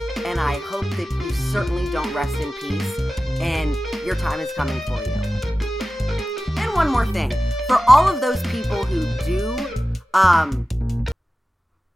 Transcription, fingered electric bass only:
0.35 0.52 C2 medium
0.81 0.99 G2 medium
1.10 1.19 C2 medium
1.29 1.38 C2 medium
1.38 1.59 C3 medium
1.57 1.66 C2 medium
1.67 1.84 C2 medium
2.23 2.40 C2 medium
2.69 2.87 G2 medium
2.97 3.07 C2 medium
3.17 3.26 C2 medium
3.26 3.46 C3 medium
3.45 3.54 D#2 medium
3.55 3.72 G#1 medium
4.11 4.28 G#1 medium
4.58 4.76 D#2 medium
4.87 4.96 G#1 medium
5.06 5.14 G#1 medium
5.15 5.36 G#2 medium
5.34 5.42 G#1 medium
5.43 5.60 G#1 medium
5.99 6.17 G#1 medium
6.47 6.64 D#2 medium
6.75 6.84 G#1 medium
6.94 7.02 G#1 medium
7.03 7.24 G#2 medium
7.22 7.31 G#1 medium
7.32 7.49 A#1 medium
7.89 8.06 A#1 medium
8.34 8.52 F2 medium
8.64 8.72 A#1 medium
8.82 8.91 A#1 medium
8.92 9.12 A#2 medium
9.11 9.19 A#1 medium
9.20 9.37 A#1 medium
9.75 9.93 A#1 medium
10.23 10.40 F2 medium
10.51 10.60 A#1 medium
10.70 10.79 A#1 medium
10.81 11.01 A#2 medium
10.99 11.07 A#1 medium
11.08 11.12 A#1 medium

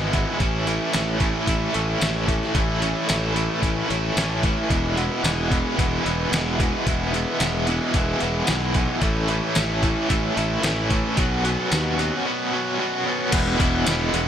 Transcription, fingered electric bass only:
0.00 0.24 G#1 medium
0.40 0.78 A1 medium
0.95 1.32 A1 medium
1.48 1.67 A1 medium
1.75 1.94 A1 medium
2.02 2.39 A1 medium
2.55 2.93 A1 medium
3.10 3.48 A1 medium
3.62 3.82 A1 medium
3.90 4.09 A1 medium
4.17 4.54 A1 medium
4.70 5.08 E1 medium
5.24 5.62 E1 medium
5.79 5.98 E1 medium
6.06 6.25 E1 medium
6.32 6.70 E1 medium
6.87 7.24 E1 medium
7.40 7.78 E1 medium
7.94 8.13 E1 medium
8.23 8.41 E1 medium
8.49 8.86 B1 medium
9.02 9.39 A1 medium
9.57 9.94 A1 medium
10.10 10.29 A1 medium
10.37 10.56 A1 medium
10.64 11.01 A1 medium
11.18 11.56 B1 medium
11.72 12.10 D#2 medium
13.33 13.58 E1 medium
13.60 13.85 E1 medium
13.87 14.12 E1 medium
14.14 14.27 E1 medium

